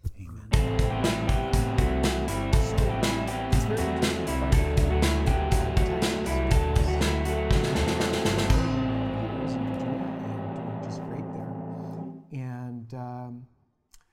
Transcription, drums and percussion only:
0.53 kick, closed hi-hat
0.79 kick, closed hi-hat
1.04 snare, closed hi-hat
1.29 kick, closed hi-hat
1.53 kick, closed hi-hat
1.78 kick, closed hi-hat
2.03 snare, closed hi-hat
2.28 closed hi-hat
2.53 kick, closed hi-hat
2.78 kick, closed hi-hat
3.03 snare, closed hi-hat
3.27 closed hi-hat
3.52 kick, closed hi-hat
3.77 closed hi-hat
4.02 snare, closed hi-hat
4.27 closed hi-hat
4.52 kick, closed hi-hat
4.77 kick, closed hi-hat
5.02 snare, closed hi-hat
5.26 kick, closed hi-hat
5.52 kick, closed hi-hat
5.77 kick, closed hi-hat
6.02 snare, closed hi-hat
6.26 closed hi-hat
6.51 kick, closed hi-hat
6.76 kick, closed hi-hat
7.01 snare, closed hi-hat
7.25 closed hi-hat
7.51 kick, snare
7.63 snare
7.75 snare
7.87 snare
8.00 snare
8.12 snare
8.25 snare
8.38 snare
8.50 kick, splash

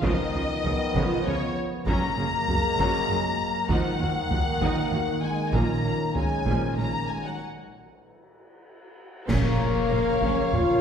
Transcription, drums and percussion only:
0.03 taiko
0.64 taiko low
0.95 taiko
1.87 taiko
2.48 taiko low
2.79 taiko
3.69 taiko
4.31 taiko low
4.61 taiko
5.53 taiko
6.15 taiko low
6.46 taiko
9.29 concert bass drum, taiko, crash
10.22 taiko
10.53 taiko low-mid

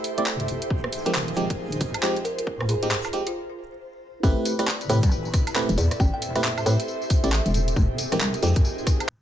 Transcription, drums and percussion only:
0.04 open hi-hat
0.18 closed hi-hat
0.26 clap
0.40 closed hi-hat
0.48 open hi-hat
0.62 closed hi-hat
0.70 kick
0.84 cross-stick
0.92 open hi-hat
1.06 closed hi-hat
1.15 clap
1.28 closed hi-hat
1.37 open hi-hat
1.50 kick, closed hi-hat
1.72 closed hi-hat
1.81 kick, open hi-hat
1.94 closed hi-hat, high woodblock
2.03 clap
2.16 closed hi-hat
2.25 open hi-hat
2.38 closed hi-hat
2.47 kick
2.60 cross-stick
2.69 open hi-hat
2.83 closed hi-hat
2.91 clap
3.05 cross-stick, closed hi-hat, high woodblock
3.13 open hi-hat
3.27 closed hi-hat
4.23 kick, tambourine
4.45 open hi-hat, tambourine
4.59 cross-stick, closed hi-hat, tambourine
4.67 clap, tambourine
4.81 closed hi-hat, tambourine
4.89 open hi-hat, tambourine
5.03 kick, closed hi-hat, tambourine
5.12 tambourine
5.25 tambourine
5.34 kick, cross-stick, open hi-hat, tambourine
5.47 closed hi-hat, tambourine, high woodblock
5.56 clap, tambourine
5.69 closed hi-hat, tambourine
5.78 open hi-hat, tambourine
5.91 cross-stick, closed hi-hat, tambourine
6.00 kick, tambourine
6.22 open hi-hat, tambourine
6.36 cross-stick, closed hi-hat, tambourine
6.44 clap, tambourine
6.58 closed hi-hat, tambourine, high woodblock
6.66 open hi-hat, tambourine
6.80 closed hi-hat, tambourine
6.88 tambourine
7.02 tambourine
7.10 kick, open hi-hat, tambourine
7.24 closed hi-hat, tambourine
7.32 clap, tambourine
7.46 closed hi-hat, tambourine
7.54 open hi-hat, tambourine
7.68 closed hi-hat, tambourine
7.76 kick, tambourine
7.98 open hi-hat, tambourine
8.12 cross-stick, closed hi-hat, tambourine
8.21 clap, tambourine
8.34 closed hi-hat, tambourine
8.43 open hi-hat, tambourine
8.56 kick, closed hi-hat, tambourine
8.65 tambourine
8.78 tambourine
8.87 kick, cross-stick, open hi-hat, tambourine
9.00 closed hi-hat, tambourine, high woodblock

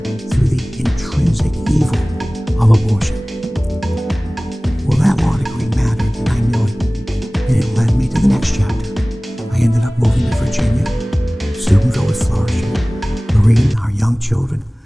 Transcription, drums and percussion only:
0.05 open hi-hat
0.19 closed hi-hat, shaker
0.31 kick, snare, closed hi-hat, high conga, shaker
0.46 closed hi-hat, shaker
0.58 open hi-hat
0.72 closed hi-hat, high conga, shaker
0.85 kick, snare, closed hi-hat, shaker
1.00 closed hi-hat, shaker
1.12 open hi-hat
1.26 closed hi-hat, high conga, low conga, shaker
1.39 kick, closed hi-hat, shaker
1.53 closed hi-hat, shaker
1.66 kick, open hi-hat, high conga, high woodblock
1.81 closed hi-hat, shaker
1.93 kick, snare, closed hi-hat, shaker
2.08 high conga, shaker
2.20 open hi-hat, high bongo, high woodblock
2.35 closed hi-hat, shaker
2.47 kick, closed hi-hat, high conga, shaker
2.61 closed hi-hat, shaker
2.74 open hi-hat, high bongo
2.88 closed hi-hat, high bongo, high conga, shaker
3.01 kick, snare, closed hi-hat, shaker
3.15 closed hi-hat, shaker
3.28 open hi-hat
3.43 closed hi-hat, high conga, low conga, shaker
3.56 kick, closed hi-hat, shaker
3.70 closed hi-hat, shaker
3.82 open hi-hat, high conga, high woodblock
3.97 open hi-hat, shaker
4.10 kick, snare, closed hi-hat, shaker
4.24 high conga, shaker
4.37 open hi-hat, high bongo, high woodblock
4.52 closed hi-hat, shaker
4.64 kick, snare, closed hi-hat, high conga, shaker
4.79 closed hi-hat, shaker
4.91 open hi-hat
5.06 closed hi-hat, high bongo, high conga, shaker
5.18 kick, snare, closed hi-hat, shaker
5.33 closed hi-hat, shaker
5.45 open hi-hat, high woodblock
5.60 closed hi-hat, high conga, low conga, shaker
5.72 kick, closed hi-hat, shaker
5.87 closed hi-hat, shaker
5.99 kick, open hi-hat, high conga, high woodblock
6.14 closed hi-hat, shaker
6.26 kick, snare, closed hi-hat, shaker
6.42 high conga, shaker
6.53 open hi-hat, high bongo, high woodblock
6.68 closed hi-hat, shaker
6.80 kick, closed hi-hat, high conga, shaker
6.95 closed hi-hat, shaker
7.07 open hi-hat, high bongo
7.22 closed hi-hat, high bongo, high conga, shaker
7.34 kick, snare, closed hi-hat, shaker
7.49 closed hi-hat, shaker
7.62 open hi-hat
7.76 closed hi-hat, high conga, low conga, shaker
7.88 kick, closed hi-hat, shaker
8.03 closed hi-hat, shaker
8.16 open hi-hat, high conga, high woodblock
8.30 open hi-hat, shaker
8.42 kick, snare, closed hi-hat, shaker
8.57 closed hi-hat, high conga, shaker
8.69 kick, open hi-hat, high bongo, high woodblock
8.84 closed hi-hat, shaker
8.96 kick, snare, closed hi-hat, high conga, shaker
9.11 closed hi-hat, shaker
9.23 open hi-hat
9.38 closed hi-hat, high bongo, high conga, shaker
10.05 kick, closed hi-hat, crash
10.19 closed hi-hat
10.32 kick, open hi-hat, ride, high woodblock
10.47 closed hi-hat
10.59 kick, snare, closed hi-hat
10.86 open hi-hat, ride, high woodblock
11.00 closed hi-hat
11.13 kick, closed hi-hat
11.28 closed hi-hat
11.40 open hi-hat, ride
11.54 closed hi-hat
11.67 kick, snare, closed hi-hat
11.82 closed hi-hat
11.94 open hi-hat, ride
12.09 closed hi-hat
12.21 kick, closed hi-hat
12.35 closed hi-hat
12.48 open hi-hat, ride
12.63 open hi-hat
12.75 kick, snare, closed hi-hat
13.02 open hi-hat, ride, high woodblock
13.17 closed hi-hat
13.29 kick, snare, closed hi-hat
13.44 closed hi-hat
13.56 open hi-hat, ride
13.71 closed hi-hat

